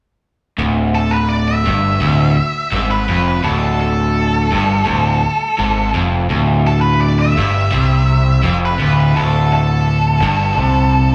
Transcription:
0.59 1.62 D1 medium
0.59 1.65 D2 medium
0.95 1.12 A4 medium
1.11 1.29 B4 medium
1.29 1.47 D5 medium
1.48 2.87 E5 loud
1.66 2.00 G1 medium
1.66 2.00 G2 medium
2.01 2.35 D1 medium
2.01 2.36 D2 medium
2.72 3.06 G#1 medium
2.72 3.07 G#2 medium
2.91 3.26 B4 medium
3.08 3.42 F1 medium
3.08 3.43 F2 loud
3.28 3.44 B4 medium
3.44 4.48 D1 medium
3.44 4.50 D2 loud
3.44 3.79 A4 medium
3.81 5.91 A4 medium
4.51 4.86 G1 medium
4.51 4.85 G2 medium
4.85 5.21 D1 medium
4.85 5.21 D2 loud
5.59 5.93 G#1 medium
5.59 5.94 G#2 medium
5.94 6.28 F1 medium
5.94 6.29 F2 loud
6.30 7.34 D1 medium
6.30 7.36 D2 medium
6.67 6.81 A4 medium
6.81 7.00 B4 medium
7.00 7.19 D5 medium
7.19 8.58 E5 medium
7.37 7.70 G1 medium
7.37 7.71 G2 medium
7.72 8.41 C2 medium
7.72 8.43 C3 medium
8.43 8.78 F1 medium
8.43 8.79 F2 medium
8.65 8.99 B4 medium
8.80 9.14 D1 medium
8.80 9.15 D2 medium
9.00 9.16 B4 medium
9.16 10.19 D1 medium
9.16 10.22 D2 medium
9.16 9.51 A4 medium
9.54 11.15 A4 medium
10.22 10.56 G1 medium
10.22 10.58 G2 medium
10.58 11.15 C2 medium
10.58 11.15 C3 loud

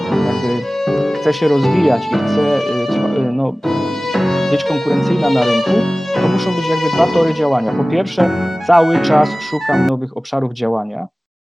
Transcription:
0.00 0.12 A#4 medium
0.05 0.11 F#2 medium
0.11 0.32 G1 medium
0.11 0.33 G1 medium
0.11 0.33 G2 medium
0.11 0.32 D3 medium
0.11 0.33 G3 medium
0.11 0.33 A3 medium
0.11 0.33 G4 medium
0.11 0.59 B4 medium
0.64 1.16 C#5 medium
0.86 1.08 D2 medium
0.86 1.08 D3 medium
0.86 1.08 G3 soft
0.86 1.08 A3 soft
0.86 1.08 G4 medium
1.15 1.65 B4 medium
1.62 1.84 G1 medium
1.62 1.84 G2 medium
1.62 1.84 D3 soft
1.62 1.84 G3 soft
1.62 1.84 A3 soft
1.62 1.84 G4 medium
1.62 2.16 A4 medium
2.13 2.34 G#1 medium
2.13 2.34 G#2 medium
2.13 2.34 D3 medium
2.13 2.34 G#3 medium
2.13 2.34 B3 medium
2.13 2.34 E4 medium
2.13 3.14 D5 medium
2.88 3.10 G#1 medium
2.88 3.10 G#2 medium
2.88 3.09 D3 soft
2.88 3.09 G#3 soft
2.88 3.10 B3 soft
2.88 3.10 E4 medium
3.64 3.85 G#1 medium
3.64 3.85 G#2 medium
3.64 3.85 D3 soft
3.64 3.85 G#3 soft
3.64 3.85 B3 soft
3.64 3.85 E4 medium
3.64 4.16 B4 medium
4.14 4.35 F#1 loud
4.14 4.35 F#2 medium
4.14 4.35 C#3 medium
4.14 4.35 F#3 medium
4.14 4.35 A#3 medium
4.14 4.35 F#4 medium
4.14 4.67 C#5 loud
4.66 5.15 A#4 medium
4.90 5.11 C#2 medium
4.90 5.11 C#3 medium
4.90 5.11 F#3 soft
4.90 5.11 A#3 soft
4.90 5.11 F#4 medium
5.16 5.43 A#4 medium
5.41 5.65 D5 loud
5.65 5.86 F#1 medium
5.65 5.87 F#2 medium
5.65 5.87 C#3 soft
5.65 5.87 F#3 medium
5.65 5.87 A#3 soft
5.65 5.87 F#4 medium
5.65 6.16 C#5 medium
6.14 6.37 B1 loud
6.14 6.37 B1 medium
6.14 6.37 B2 medium
6.14 6.37 D3 medium
6.14 6.37 A3 medium
6.14 6.37 B3 medium
6.14 6.37 F#4 medium
6.14 7.67 B4 loud
6.92 7.13 F#1 medium
6.92 7.14 F#1 medium
6.92 7.14 F#2 medium
6.92 7.13 D3 soft
6.92 7.13 A3 soft
6.92 7.14 B3 soft
6.92 7.14 F#4 medium
7.67 7.89 B1 medium
7.67 7.90 B1 medium
7.67 7.89 B2 medium
7.67 7.89 D3 soft
7.67 7.89 A3 soft
7.67 7.90 B3 soft
7.67 7.90 F#4 medium
8.19 8.41 F#1 loud
8.19 8.41 F#2 medium
8.19 8.40 E3 medium
8.19 8.41 F#3 medium
8.19 8.41 A3 medium
8.19 8.41 C#4 medium
8.19 8.41 F#4 medium
8.19 8.56 F#5 loud
8.60 8.65 G#5 medium
8.72 9.10 F#5 medium
8.94 9.16 C#2 medium
8.94 9.16 C#3 medium
8.94 9.16 E3 medium
8.94 9.16 A3 medium
8.94 9.16 C#4 medium
8.94 9.16 F#4 medium
9.10 9.15 E5 medium
9.23 9.57 B5 loud
9.60 9.71 A5 medium
9.71 9.89 F#1 medium
9.71 9.89 F#2 medium
9.71 9.89 E3 medium
9.71 9.89 F#3 medium
9.71 9.89 A3 soft
9.71 9.89 C#4 soft
9.71 9.89 F#4 medium
9.71 9.89 F#5 loud

